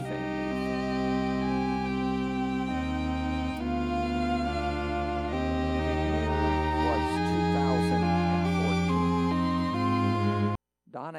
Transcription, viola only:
\new Staff \with { instrumentName = "Viola" } { \time 4/4 \key c \minor \tempo 4 = 69 ees'8 c'4. c'2 | b8 b8 d'4 c'8 ees'4.~ | ees'4 d'4 c'4 c'8 aes8 | }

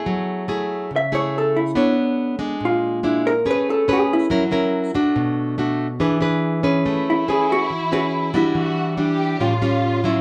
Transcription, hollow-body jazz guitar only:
\new Staff \with { instrumentName = "Hollow-body jazz guitar" } { \time 4/4 \key a \major \tempo 4 = 141 r2 e''8 cis''8 a'8 e'8~ | e'8 r4. f'4. bes'8 | b'8 a'8 gis'8 e'2~ e'8 | r1 |
r8 e'8 gis'8 fis'4 fis'4 e'8~ | e'4. r2 r8 | }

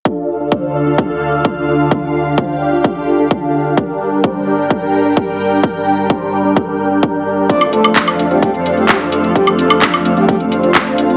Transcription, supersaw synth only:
\new Staff \with { instrumentName = "Supersaw synth" } { \time 4/4 \key d \minor \tempo 4 = 129 <d' f' a'>8. <d' f' a'>16 <d' f'>8 <d' f' d''>16 <d' f' d''>16 g'16 <d' f' a'>8 <d' f' a'>16 a'8 <d' f' a'>8 | <d' f'>8. <d' f' a'>16 <d' f' c''>8 <d' f' d''>16 <d' f' d''>16 <d' g'>16 <d' f' a'>8 <d' f' a'>16 r8 <d' f' a'>8 | <d' bes'>8. <d' g' bes'>16 <d' g' c''>8 <d' g' d''>16 <d' g' d''>16 <g' a'>16 <d' g' bes'>8 <d' g' bes'>16 <d' g' bes'>8 <d' g' bes'>8 | <g' bes'>8. <d' g' bes'>16 <d' g'>8 <d' g' d''>16 <d' g' d''>16 <d' g' a'>16 <d' g' bes'>8 <d' g' bes'>16 <d' g' bes'>8 <d' g' bes'>8 |
<a c' d' f' c''>8. <a c' d' f' c''>16 <a c' d' f' d''>8 <a c' d' f' f''>16 <a c' d' f' f''>16 <a c' d' a'>16 <a c' d' f' c''>8 <a c' d' f' c''>16 d'8 <a c' d' f' c''>8 | <a c' d' f' c''>8. <a c' d' f' c''>16 <a c' d' f' d''>8 <a c' d' f' f''>16 <a c' d' f' f''>16 c'16 <a c' d' f' c''>8 <a c' d' f' c''>16 r8 <a c' d' f' c''>8 | }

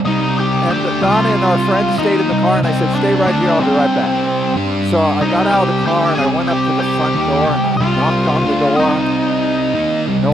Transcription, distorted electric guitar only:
\new Staff \with { instrumentName = "Distorted electric guitar" } { \clef bass \time 4/4 \key c \minor \tempo 4 = 93 <c g c'>4 <d a d'>8 <c g c'>4. <ees bes ees'>8 <c g>8 | <c g c'>4 <d a d'>8 <c g c'>4. <g d' g'>4 | <c g c'>4 <d a d'>8 <c g c'>4. <ees bes ees'>8 <c g>8 | <c g c'>4 <d a d'>8 <c g c'>4. <ees bes ees'>8 <c g>8 | }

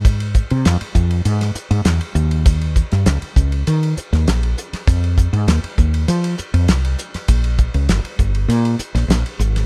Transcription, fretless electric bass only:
\new Staff \with { instrumentName = "Fretless electric bass" } { \clef bass \time 4/4 \key bes \dorian \tempo 4 = 100 aes,8. c16 f,16 r16 f,8 aes,8 r16 aes,16 e,16 r16 ees,8~ | ees,8. g,16 des,16 r16 des,8 ees8 r16 ees,16 bes,,8 r8 | f,8. aes,16 ees,16 r16 ees,8 f8 r16 f,16 c,8 r8 | bes,,8. des,16 g,,16 r16 g,,8 bes,8 r16 bes,,16 bes,,16 r16 aes,,8 | }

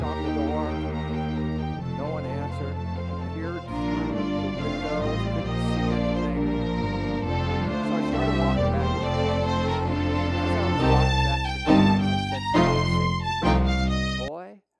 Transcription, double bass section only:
\new Staff \with { instrumentName = "Double bass section" } { \clef bass \time 4/4 \key f \mixolydian \tempo 4 = 135 ees,1 | f,,2.~ f,,8 r8 | bes,,4 g,,4 f,,4 a,,4 | bes,,2. g,,4 |
f,,4 d,4 c,4 e,,4 | f,,1 | \key c \dorian c,4 r4 g,,4 r4 | f,,4 r4 c,4 r4 | }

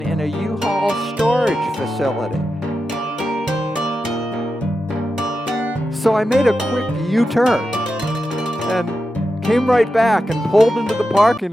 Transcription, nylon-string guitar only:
\new Staff \with { instrumentName = "Nylon-string guitar" } { \time 2/4 \tempo 4 = 105 g,8 <bes d' g'>8 d8 <bes d' g'>8 | d8 <a d' fis'>8 a,8 <a d' fis'>8 | g,8 <bes d' g'>8 d8 <bes d' g'>8 | ees8 <bes ees' g'>8 bes,8 <bes ees' g'>8 |
g,8 <bes d' g'>8 d8 <bes d' g'>8 | c8 <c' ees' g'>8 g,8 <c' ees' g'>8 | d8 <a d' fis'>8 a,8 <a d' fis'>8 | ees8 <bes ees' g'>8 bes,8 <bes ees' g'>8 |
g,8 <g bes d'>8 d8 <g bes d'>8 | d8 <a d' fis'>8 a,8 <a d' fis'>8 | }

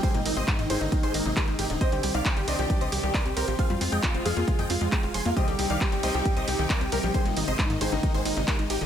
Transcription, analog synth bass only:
\new Staff \with { instrumentName = "Analog synth bass" } { \clef bass \time 4/4 \key c \minor \tempo 4 = 135 r16 aes,,16 aes,,16 aes,,16 r16 aes,16 aes,,16 aes,,16 r16 aes,,16 aes,,16 aes,,16 r16 aes,,16 aes,,16 ees,,16 | r16 c,16 c,16 c,16 r16 g,,16 c,16 c,16 r16 c,16 c,16 c,16 r16 c,16 c,16 bes,,16 | r16 f,16 f,16 f,16 r16 f,,16 f,16 f,16 r16 f,16 f,16 f,16 r16 f,,16 f,,16 f,16 | r16 c,16 c,16 c,16 r16 g,,16 c,16 c,16 r16 c,16 c,16 c,16 r16 c,16 c,16 bes,,16 |
r16 aes,,16 aes,,16 aes,,16 r16 aes,16 aes,,16 aes,,16 r16 aes,,16 aes,,16 aes,,16 r16 aes,,16 aes,,16 ees,,16 | }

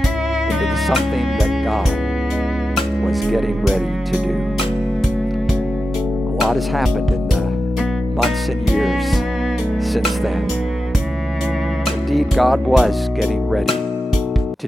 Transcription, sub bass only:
\new Staff \with { instrumentName = "Sub bass" } { \clef bass \time 4/4 \key b \mixolydian \tempo 4 = 66 cis,4. cis,2 e,,8 | fis,,4. fis,,2~ fis,,8 | b,,4. b,,2 b,,8 | cis,4. cis,8 b,,4 r4 | }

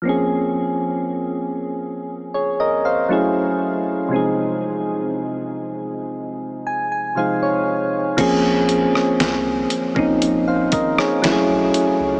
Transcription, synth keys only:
\new Staff \with { instrumentName = "Synth keys" } { \time 4/4 \key bes \minor \tempo 4 = 59 << { r2 r16 <aes' des''>16 <bes' ees''>16 <c'' f''>8 r8. | r2 r8 aes''16 aes''16 f''16 des''8. | r2 r16 <c'' f''>16 <bes' ees''>16 <aes' des''>8 r8. | } \\ { <f bes c' des' aes'>2. <ges a des' fes' aes'>4 | <c f aes c' ees' aes'>2. <c f aes ees' aes' c''>4 | <f bes c' des' aes'>4. r16 <f bes c' des' ees'>4~ <f bes c' des' ees'>16 <ges a des' fes' ges' aes'>8. r16 | } >> }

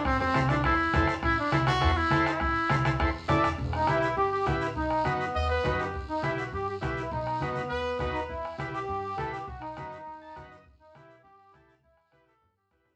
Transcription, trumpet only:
\new Staff \with { instrumentName = "Trumpet" } { \time 4/4 \key a \dorian \tempo 4 = 204 c'8 c'4 d'8 e'4. r8 | e'8 d'8 e'8 fis'4 e'4 e'8~ | e'2~ e'8 r4. | \key e \minor r1 |
r2 dis''8 b'4 g'8~ | g'16 r2. r8. | r2 b'4 b'4~ | b'16 r2. r8. |
r1 | r1 | r4 b'8 a'4 g'8 b'4 | }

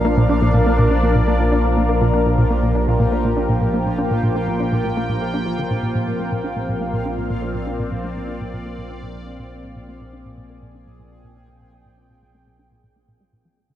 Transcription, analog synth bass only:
\new Staff \with { instrumentName = "Analog synth bass" } { \clef bass \time 4/4 \key bes \mixolydian \tempo 4 = 122 bes16 bes,16 d'16 bes,16 bes,16 bes16 bes,16 d'16 bes,16 bes,16 bes16 bes,16 d'16 bes,16 bes,16 bes16 | bes,16 d'16 bes,16 bes,16 bes16 bes,16 d'16 bes,16 bes,16 bes16 bes,16 d'16 bes,16 bes,16 bes16 bes,16 | d'16 bes,16 bes,16 bes16 bes,16 d'16 bes,16 bes,16 bes16 bes,16 bes16 d'16 f16 d16 bes,16 bes,16 | bes,16 bes,16 bes16 bes,16 d'16 bes,16 bes,16 bes16 bes,16 d'16 bes,16 bes,16 bes16 bes,16 d'16 bes,16 |
bes,16 bes16 bes,16 d'16 bes,16 bes,16 bes16 bes,16 d'16 bes,16 bes,16 bes16 bes,16 d'16 bes,16 bes,16 | bes16 bes,16 d'16 bes,16 bes,16 bes16 bes,16 d'16 bes,16 bes,16 bes16 bes,16 d'16 bes,16 bes,16 bes16 | bes,16 d'16 bes,16 bes,16 bes16 bes,16 d'16 bes,16 bes,16 bes16 bes,16 aes16 bes,16 f16 r16 d16 | }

